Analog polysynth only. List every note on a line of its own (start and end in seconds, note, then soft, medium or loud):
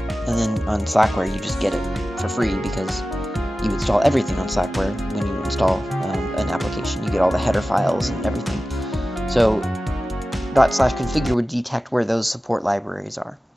0.10 0.31 C#4 medium
0.10 0.31 F4 medium
0.10 0.31 A#4 medium
0.10 0.31 D#5 medium
0.33 0.54 C#4 medium
0.33 0.54 F4 medium
0.33 0.54 A#4 medium
0.33 0.54 C#5 medium
0.57 0.77 D#4 medium
0.57 0.77 G#4 medium
0.57 0.77 A#4 medium
0.57 0.77 C#5 medium
0.80 1.01 D#4 medium
0.80 1.01 G#4 medium
0.80 1.01 A#4 medium
0.80 1.01 C#5 medium
1.03 1.24 D#4 loud
1.03 1.24 G#4 loud
1.03 1.24 A#4 loud
1.03 1.24 C#5 loud
1.26 1.47 D#4 medium
1.26 1.47 G#4 medium
1.26 1.47 A#4 medium
1.26 1.47 C#5 loud
1.49 1.70 A#3 medium
1.49 1.70 C#4 medium
1.49 1.70 F#4 medium
1.49 1.70 A#4 loud
1.73 1.94 A#3 medium
1.73 1.94 C#4 medium
1.73 1.94 F#4 medium
1.73 1.94 A#4 medium
1.96 2.17 A#3 medium
1.96 2.17 C#4 medium
1.96 2.17 F#4 medium
1.96 2.17 A#4 medium
2.19 2.40 A#3 medium
2.19 2.40 C#4 medium
2.19 2.40 F#4 medium
2.19 2.40 A#4 medium
2.42 2.63 A#3 loud
2.42 2.63 C#4 medium
2.42 2.63 F#4 medium
2.42 2.63 A#4 loud
2.66 2.87 A#3 medium
2.66 2.87 C#4 medium
2.66 2.87 F#4 medium
2.66 2.87 G#4 medium
2.89 3.10 A#3 medium
2.89 3.10 C#4 medium
2.89 3.10 F#4 medium
2.89 3.10 A#4 medium
3.12 3.33 A#3 medium
3.12 3.33 C#4 medium
3.12 3.33 F#4 medium
3.12 3.33 A#4 medium
3.35 3.56 G#3 medium
3.35 3.56 C4 medium
3.35 3.56 F4 medium
3.35 3.56 G#4 loud
3.59 3.80 G#3 medium
3.59 3.80 C4 medium
3.59 3.80 F4 medium
3.59 3.80 G#4 medium
3.82 4.03 G#3 medium
3.82 4.03 C4 medium
3.82 4.03 F4 medium
3.82 4.03 G#4 medium
4.05 4.26 G#3 medium
4.05 4.26 C4 medium
4.05 4.26 F4 medium
4.05 4.26 G#4 medium
4.28 4.49 G#3 loud
4.28 4.49 C4 loud
4.28 4.49 F4 loud
4.28 4.49 G#4 loud
4.52 4.73 G#3 medium
4.52 4.73 C4 medium
4.52 4.73 F4 medium
4.52 4.73 G#4 loud
4.75 4.96 G#3 medium
4.75 4.96 C4 medium
4.75 4.96 F4 medium
4.75 4.96 G#4 loud
4.98 5.19 G#3 medium
4.98 5.19 C4 medium
4.98 5.19 F4 medium
4.98 5.19 G#4 loud
5.21 5.42 G#3 loud
5.21 5.42 C#4 medium
5.21 5.42 F4 medium
5.21 5.42 G#4 loud
5.45 5.66 G#3 medium
5.45 5.66 C#4 medium
5.45 5.66 F4 medium
5.45 5.66 G#4 medium
5.68 5.89 G#3 medium
5.68 5.89 C#4 medium
5.68 5.89 F4 medium
5.68 5.89 G#4 medium
5.91 6.12 G#3 medium
5.91 6.12 C#4 medium
5.91 6.12 F4 medium
5.91 6.12 G4 medium
6.15 6.35 G#3 loud
6.15 6.35 C#4 medium
6.15 6.35 F4 medium
6.15 6.35 G#4 loud
6.38 6.59 G#3 medium
6.38 6.59 C#4 medium
6.38 6.59 F4 medium
6.38 6.59 G#4 medium
6.61 6.82 G#3 medium
6.61 6.82 C#4 medium
6.61 6.82 F4 medium
6.61 6.82 A#4 medium
6.85 7.05 G#3 medium
6.85 7.05 C#4 medium
6.85 7.05 F4 medium
6.85 7.05 G#4 medium
7.08 7.29 G#3 medium
7.08 7.29 B3 medium
7.08 7.28 C#4 medium
7.08 7.28 F4 loud
7.31 7.52 G#3 medium
7.31 7.52 B3 medium
7.31 7.52 C#4 medium
7.31 7.52 F4 medium
7.54 7.75 G#3 medium
7.54 7.75 B3 medium
7.54 7.75 C#4 medium
7.54 7.75 F4 medium
7.77 7.98 G#3 medium
7.77 7.98 B3 medium
7.77 7.98 C#4 medium
7.77 7.98 G4 medium
8.01 8.21 G#3 loud
8.01 8.22 B3 loud
8.01 8.21 C#4 loud
8.01 8.21 F4 loud
8.24 8.45 G#3 medium
8.24 8.45 B3 medium
8.24 8.45 C#4 medium
8.24 8.45 F4 loud
8.47 8.68 G#3 medium
8.47 8.68 B3 medium
8.47 8.68 C#4 medium
8.47 8.68 F4 loud
8.70 8.91 G#3 medium
8.70 8.91 B3 medium
8.70 8.91 C#4 medium
8.70 8.91 F4 loud
8.94 9.15 F#3 loud
8.94 9.15 A#3 medium
8.94 9.15 C#4 medium
8.94 9.15 F#4 loud
9.17 9.38 F#3 medium
9.17 9.38 A#3 medium
9.17 9.38 C#4 medium
9.17 9.38 F#4 medium
9.40 9.61 F#3 medium
9.40 9.61 A#3 medium
9.40 9.61 C#4 medium
9.40 9.61 F#4 medium
9.63 9.84 F#3 medium
9.63 9.84 A#3 medium
9.63 9.84 C#4 medium
9.63 9.84 F#4 medium
9.86 10.07 F#3 loud
9.86 10.07 A#3 medium
9.86 10.07 C#4 medium
9.86 10.07 D#4 loud
10.10 10.31 F#3 medium
10.10 10.31 A#3 medium
10.10 10.31 C#4 medium
10.10 10.31 F#4 medium
10.33 10.54 F#3 medium
10.33 10.54 A#3 medium
10.33 10.54 C#4 medium
10.33 10.54 F#4 loud
10.56 10.77 F#3 medium
10.56 10.77 A#3 medium
10.56 10.77 C#4 medium
10.56 10.77 F#4 medium
10.80 11.01 F3 loud
10.80 11.01 G#3 medium
10.80 11.01 C4 medium
10.80 11.01 F4 loud
11.03 11.24 F3 medium
11.03 11.24 G#3 medium
11.03 11.24 C4 medium
11.03 11.24 F4 medium
11.26 11.34 F3 medium
11.26 11.34 G#3 medium
11.26 11.34 C4 medium
11.26 11.34 G#4 medium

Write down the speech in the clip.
And then on Slackware, you just get it for free because you install everything on Slackware when you install um, an application. You get all the header files and everything. So dot slash configure would detect where those support libraries are,